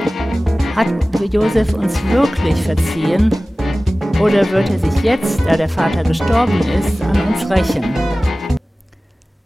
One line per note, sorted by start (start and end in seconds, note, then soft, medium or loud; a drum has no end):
0.05 0.30 E3 medium
0.05 0.31 A#3 medium
0.05 0.31 C#4 medium
0.05 0.31 A#4 loud
0.05 snare loud
0.05 high conga medium
0.19 0.30 C#2 medium
0.19 0.30 G#3 medium
0.19 0.30 A#3 medium
0.19 0.30 E4 medium
0.32 0.45 D#2 medium
0.32 0.44 F#3 medium
0.32 0.41 A#3 medium
0.32 muted clean electric guitar stroke soft
0.32 snare soft
0.32 closed hi-hat medium
0.32 high conga medium
0.46 0.57 D2 medium
0.46 0.57 G#3 medium
0.46 0.57 A#3 medium
0.46 0.57 E4 medium
0.46 muted clean electric guitar stroke soft
0.46 kick medium
0.46 closed hi-hat soft
0.59 0.72 C#2 loud
0.59 0.71 C#3 medium
0.59 0.70 E3 medium
0.59 0.71 A#3 medium
0.59 0.68 C#4 medium
0.59 0.85 D#4 medium
0.59 0.85 G#4 medium
0.59 kick loud
0.59 closed hi-hat medium
0.59 muted conga medium
0.70 0.84 F3 medium
0.70 0.85 B3 medium
0.70 muted clean electric guitar stroke medium
0.75 closed hi-hat soft
0.86 0.98 F3 medium
0.86 0.95 F3 medium
0.86 0.98 B3 medium
0.86 0.98 D#4 medium
0.86 closed hi-hat medium
0.86 muted conga soft
1.01 1.12 C#2 medium
1.01 muted clean electric guitar stroke soft
1.01 kick medium
1.01 closed hi-hat medium
1.13 1.20 B1 soft
1.13 1.25 C#3 soft
1.13 1.23 G#3 medium
1.13 muted clean electric guitar stroke soft
1.13 snare loud
1.13 high conga medium
1.29 1.39 B1 medium
1.40 1.52 F3 medium
1.40 1.58 F3 medium
1.40 1.53 B3 medium
1.40 1.55 B3 medium
1.40 1.53 D#4 medium
1.40 1.55 D#4 medium
1.40 1.55 A#4 medium
1.40 muted clean electric guitar stroke soft
1.40 closed hi-hat medium
1.40 low conga medium
1.55 1.67 B1 loud
1.55 1.61 B3 soft
1.55 1.63 B3 medium
1.55 1.61 D#4 soft
1.55 muted clean electric guitar stroke medium
1.55 snare soft
1.55 closed hi-hat soft
1.55 low conga medium
1.68 1.78 G#3 medium
1.68 muted clean electric guitar stroke soft
1.68 kick loud
1.68 closed hi-hat medium
1.68 muted conga soft
1.82 1.93 F3 medium
1.82 1.93 B3 medium
1.82 1.93 D#4 medium
1.82 muted clean electric guitar stroke soft
1.82 closed hi-hat soft
1.94 2.19 C#2 medium
1.94 2.07 C#3 medium
1.94 2.10 F3 medium
1.94 2.10 B3 medium
1.94 2.09 D#4 medium
1.94 2.09 G#4 medium
1.94 kick medium
1.94 closed hi-hat medium
2.09 2.20 F3 medium
2.09 2.22 F3 medium
2.09 2.20 B3 medium
2.09 2.19 B3 medium
2.09 2.22 B3 medium
2.09 2.20 D#4 medium
2.09 2.23 D#4 medium
2.09 2.24 G#4 medium
2.09 snare soft
2.09 closed hi-hat medium
2.23 2.48 F3 medium
2.23 2.49 B3 loud
2.23 2.49 D#4 loud
2.23 2.49 A#4 loud
2.23 muted clean electric guitar stroke soft
2.23 snare loud
2.23 high conga medium
2.37 2.48 F2 medium
2.37 kick medium
2.37 snare soft
2.49 2.63 F#2 medium
2.49 2.61 F3 medium
2.49 2.62 B3 medium
2.49 2.59 B3 medium
2.49 2.62 D#4 medium
2.49 muted clean electric guitar stroke soft
2.49 kick medium
2.49 closed hi-hat medium
2.49 high conga medium
2.64 2.76 F2 medium
2.64 2.73 G#3 medium
2.64 muted clean electric guitar stroke soft
2.64 snare soft
2.64 closed hi-hat medium
2.77 2.90 E2 loud
2.77 2.87 E3 medium
2.77 3.03 G#3 medium
2.77 3.03 D4 medium
2.77 3.03 F#4 medium
2.77 3.04 C#5 medium
2.77 kick loud
2.77 closed hi-hat medium
2.77 muted conga soft
2.93 muted clean electric guitar stroke soft
2.93 snare soft
2.93 closed hi-hat soft
3.04 3.16 D3 medium
3.04 3.14 E3 medium
3.04 3.16 F#3 medium
3.04 3.16 G#3 medium
3.04 3.16 C#4 loud
3.04 closed hi-hat medium
3.04 muted conga soft
3.18 3.30 D2 medium
3.18 muted clean electric guitar stroke soft
3.18 kick medium
3.18 closed hi-hat medium
3.31 3.41 F#3 medium
3.31 muted clean electric guitar stroke soft
3.31 snare loud
3.31 high conga medium
3.46 3.52 B1 medium
3.46 closed hi-hat soft
3.58 3.82 B1 medium
3.58 3.71 D3 medium
3.58 3.71 F#3 medium
3.58 3.71 G#3 medium
3.58 3.76 G#3 medium
3.58 3.71 C#4 medium
3.58 3.74 D4 medium
3.58 3.74 F#4 medium
3.58 3.74 D5 medium
3.58 muted clean electric guitar stroke soft
3.58 closed hi-hat medium
3.58 low conga medium
3.73 3.79 G#3 soft
3.73 3.82 G#3 medium
3.73 3.79 C#4 soft
3.73 muted clean electric guitar stroke soft
3.73 snare soft
3.73 closed hi-hat medium
3.86 3.99 E2 medium
3.86 3.96 F#3 medium
3.86 muted clean electric guitar stroke soft
3.86 kick medium
3.86 closed hi-hat medium
3.86 muted conga soft
4.01 4.11 D3 medium
4.01 4.12 F#3 medium
4.01 4.11 G#3 medium
4.01 4.12 C#4 medium
4.01 muted clean electric guitar stroke medium
4.01 snare soft
4.01 closed hi-hat soft
4.13 4.26 E3 loud
4.13 4.31 G#3 medium
4.13 4.30 D4 medium
4.13 4.29 F#4 medium
4.13 4.28 C#5 medium
4.13 kick medium
4.13 closed hi-hat medium
4.28 4.39 D3 medium
4.28 4.39 F#3 medium
4.28 4.39 G#3 medium
4.28 4.41 G#3 medium
4.28 4.37 B3 medium
4.28 4.39 C#4 medium
4.28 4.42 D4 medium
4.28 4.42 F#4 medium
4.28 4.44 C#5 medium
4.28 snare soft
4.28 closed hi-hat medium
4.42 4.67 G#3 medium
4.42 4.67 D4 loud
4.42 4.68 F#4 loud
4.42 4.68 D5 loud
4.42 snare loud
4.42 high conga medium
4.55 4.67 B2 medium
4.55 4.66 D3 medium
4.55 4.66 F#3 medium
4.55 4.66 G#3 medium
4.55 4.66 C#4 medium
4.55 closed hi-hat soft
4.68 4.81 F#2 medium
4.68 4.77 B3 medium
4.68 muted clean electric guitar stroke soft
4.68 snare soft
4.68 closed hi-hat medium
4.68 high conga medium
4.83 4.94 F2 medium
4.83 4.93 D3 medium
4.83 4.93 F#3 medium
4.83 4.94 G#3 medium
4.83 4.94 C#4 medium
4.83 muted clean electric guitar stroke soft
4.83 kick medium
4.83 closed hi-hat medium
4.95 5.08 E2 loud
4.95 5.22 G#3 medium
4.95 5.04 C#4 medium
4.95 5.22 D4 medium
4.95 5.22 F#4 medium
4.95 5.23 C#5 medium
4.95 kick loud
4.95 closed hi-hat medium
4.95 muted conga medium
5.10 muted clean electric guitar stroke medium
5.10 closed hi-hat soft
5.23 5.35 D3 medium
5.23 5.35 F#3 medium
5.23 5.32 G#3 medium
5.23 5.35 G#3 medium
5.23 5.35 C#4 loud
5.23 closed hi-hat medium
5.23 muted conga soft
5.38 5.49 F#2 medium
5.38 5.46 G#3 medium
5.38 5.46 F#4 medium
5.38 5.46 B4 medium
5.38 muted clean electric guitar stroke soft
5.38 kick medium
5.38 closed hi-hat medium
5.50 5.57 E2 soft
5.50 5.59 G#3 medium
5.50 muted clean electric guitar stroke soft
5.50 snare loud
5.50 high conga medium
5.65 5.76 E2 medium
5.65 closed hi-hat soft
5.77 5.89 D3 medium
5.77 5.90 F#3 medium
5.77 5.87 G#3 medium
5.77 5.90 G#3 medium
5.77 5.95 G#3 medium
5.77 5.90 C#4 medium
5.77 5.94 D4 medium
5.77 5.87 F#4 medium
5.77 5.93 F#4 medium
5.77 5.87 B4 medium
5.77 5.94 D5 medium
5.77 muted clean electric guitar stroke soft
5.77 closed hi-hat medium
5.77 low conga medium
5.92 6.04 E2 medium
5.92 5.98 G#3 soft
5.92 6.00 B3 medium
5.92 5.98 C#4 soft
5.92 muted clean electric guitar stroke medium
5.92 snare soft
5.92 closed hi-hat medium
5.92 low conga medium
6.05 6.17 E3 medium
6.05 6.14 B3 medium
6.05 muted clean electric guitar stroke soft
6.05 kick medium
6.05 closed hi-hat medium
6.05 muted conga medium
6.19 6.30 E2 medium
6.19 6.30 D3 medium
6.19 6.30 F#3 medium
6.19 6.37 G#3 medium
6.19 6.30 G#3 medium
6.19 6.30 C#4 medium
6.19 6.37 F#4 medium
6.19 6.37 B4 loud
6.19 muted clean electric guitar stroke medium
6.32 6.48 G#3 medium
6.32 6.47 D4 medium
6.32 6.47 F#4 medium
6.32 6.46 C#5 medium
6.32 kick loud
6.32 closed hi-hat medium
6.47 6.58 F#2 medium
6.47 6.57 D3 medium
6.47 6.57 F#3 medium
6.47 6.55 G#3 medium
6.47 6.57 G#3 medium
6.47 6.58 G#3 medium
6.47 6.57 C#4 medium
6.47 6.59 D4 medium
6.47 6.59 F#4 medium
6.47 6.61 C#5 medium
6.47 snare soft
6.47 closed hi-hat medium
6.59 6.72 D2 medium
6.59 6.85 G#3 medium
6.59 6.85 D4 medium
6.59 6.85 F#4 loud
6.59 6.86 D5 loud
6.59 muted clean electric guitar stroke soft
6.59 snare loud
6.59 high conga medium
6.73 6.85 C#2 loud
6.73 6.85 D3 medium
6.73 6.85 F#3 medium
6.73 6.85 G#3 medium
6.73 6.85 C#4 medium
6.73 kick loud
6.73 snare soft
6.73 closed hi-hat soft
6.87 6.96 G#3 medium
6.87 muted clean electric guitar stroke soft
6.87 kick loud
6.87 open hi-hat medium
6.87 high conga medium
7.02 7.12 B1 medium
7.02 7.12 D3 medium
7.02 7.09 E3 medium
7.02 7.12 F#3 medium
7.02 7.12 G#3 medium
7.02 7.12 C#4 medium
7.02 muted clean electric guitar stroke soft
7.02 snare soft
7.02 closed hi-hat soft
7.13 7.26 C#2 loud
7.13 7.24 E3 medium
7.13 7.95 F3 medium
7.13 7.23 G#3 medium
7.13 7.25 A#3 medium
7.13 7.95 B3 medium
7.13 7.96 D#4 medium
7.13 7.40 D#4 medium
7.13 7.23 F4 medium
7.13 7.29 G#4 loud
7.13 7.40 G#4 medium
7.13 7.23 B4 medium
7.13 kick loud
7.13 crash medium
7.13 muted conga medium
7.24 7.39 F3 medium
7.24 7.39 B3 medium
7.29 7.57 F4 medium
7.29 muted clean electric guitar stroke soft
7.41 7.50 B3 medium
7.41 closed hi-hat medium
7.41 muted conga soft
7.55 7.67 B1 medium
7.55 7.63 G#3 loud
7.55 7.64 G#3 medium
7.55 7.98 E4 medium
7.55 7.64 F4 medium
7.55 7.63 B4 loud
7.55 muted clean electric guitar stroke soft
7.55 kick medium
7.55 closed hi-hat medium
7.68 muted clean electric guitar stroke soft
7.68 snare loud
7.68 high conga medium
7.82 7.88 G#1 soft
7.82 7.94 F3 medium
7.82 7.91 G#3 medium
7.82 7.95 B3 medium
7.82 7.95 D#4 medium
7.82 7.95 G#4 medium
7.82 closed hi-hat soft
7.95 8.19 G#1 loud
7.95 8.21 F3 soft
7.95 8.31 G#3 loud
7.95 8.05 B3 medium
7.95 8.11 B3 soft
7.95 8.21 D#4 soft
7.95 8.31 F4 loud
7.95 8.12 F4 medium
7.95 8.31 B4 loud
7.95 muted clean electric guitar stroke soft
7.95 closed hi-hat medium
7.95 low conga medium
8.10 8.37 B3 medium
8.10 muted clean electric guitar stroke soft
8.10 snare soft
8.10 closed hi-hat soft
8.22 8.35 C#2 medium
8.22 8.44 F3 medium
8.22 8.44 B3 medium
8.22 8.45 D#4 medium
8.22 8.45 G#4 medium
8.22 kick medium
8.22 closed hi-hat medium
8.22 muted conga medium
8.38 snare soft
8.49 8.57 C#3 loud
8.49 8.57 B3 medium
8.49 muted clean electric guitar stroke soft
8.49 kick medium
8.49 closed hi-hat medium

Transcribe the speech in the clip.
hat Josef uns wirklich verziehen oder wird er sich jetzt, da der Vater gestorben ist, an uns rächen?